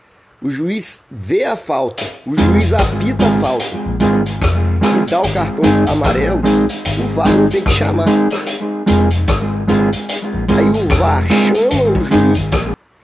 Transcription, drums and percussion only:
1.97 closed hi-hat
2.38 closed hi-hat
2.60 closed hi-hat
2.78 kick, cross-stick, closed hi-hat
3.20 closed hi-hat
3.43 closed hi-hat
3.59 closed hi-hat
4.00 closed hi-hat
4.26 closed hi-hat
4.42 kick, cross-stick, closed hi-hat
4.83 cross-stick, closed hi-hat
5.07 closed hi-hat
5.23 closed hi-hat
5.63 closed hi-hat
5.87 closed hi-hat
6.04 kick, cross-stick, closed hi-hat
6.45 closed hi-hat
6.69 closed hi-hat
6.85 closed hi-hat
7.25 closed hi-hat
7.50 closed hi-hat
7.66 kick, cross-stick, closed hi-hat
8.06 closed hi-hat
8.30 cross-stick, closed hi-hat
8.46 closed hi-hat
8.87 closed hi-hat
9.11 closed hi-hat
9.28 kick, cross-stick, closed hi-hat
9.68 closed hi-hat
9.92 closed hi-hat
10.09 closed hi-hat
10.48 closed hi-hat
10.73 closed hi-hat
10.90 kick, cross-stick, closed hi-hat
11.30 closed hi-hat
11.54 closed hi-hat
11.71 closed hi-hat
11.95 kick
12.11 closed hi-hat
12.34 closed hi-hat
12.52 kick, cross-stick, closed hi-hat

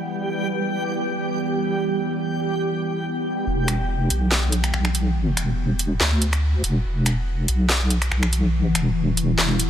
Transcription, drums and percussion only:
3.68 finger snap, closed hi-hat
4.10 closed hi-hat
4.31 snare
4.52 closed hi-hat
4.64 finger snap, closed hi-hat
4.74 finger snap
4.85 finger snap
4.95 closed hi-hat
5.37 finger snap, closed hi-hat
5.79 closed hi-hat
6.00 snare
6.22 closed hi-hat
6.33 finger snap, closed hi-hat
6.64 closed hi-hat
7.06 finger snap, closed hi-hat
7.48 closed hi-hat
7.69 snare
7.91 closed hi-hat
8.02 finger snap, closed hi-hat
8.12 finger snap
8.23 finger snap
8.33 closed hi-hat
8.75 finger snap, closed hi-hat
9.17 closed hi-hat
9.38 snare
9.60 closed hi-hat

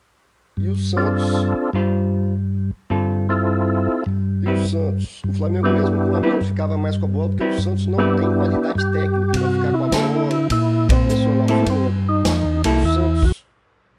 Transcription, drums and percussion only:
9.33 kick, ride
9.92 kick, snare, hi-hat pedal, ride
10.31 ride
10.50 kick, ride
10.89 kick, ride
11.09 hi-hat pedal
11.48 ride
11.66 kick, ride
12.25 kick, snare, hi-hat pedal, ride
12.64 ride
12.83 kick
13.22 kick

